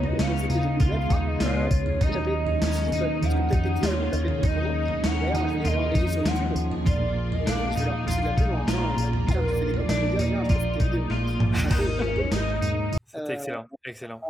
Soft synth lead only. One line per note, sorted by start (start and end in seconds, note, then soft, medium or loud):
0.07 0.23 D#5 medium
0.22 0.81 F5 loud
0.82 1.28 F5 loud
1.27 1.44 D#5 medium
1.42 2.04 C#5 medium
2.03 3.26 D#5 loud
3.25 3.86 F#5 loud
3.85 4.48 C#5 loud
4.46 5.08 D#5 loud
5.06 5.68 F#5 loud
5.67 6.29 D#5 loud
6.27 6.72 F#5 loud
6.87 7.34 D5 loud
7.33 7.49 D#5 medium
7.48 8.08 F5 loud
8.08 8.56 F5 loud
8.54 8.69 G#5 loud
8.68 9.31 A#5 loud
9.30 9.78 A#4 loud
9.76 10.21 D5 loud
10.22 11.38 D5 loud
11.74 12.20 A#4 loud
12.19 12.35 C#5 medium
12.34 12.93 D#5 medium
12.94 12.98 D#5 loud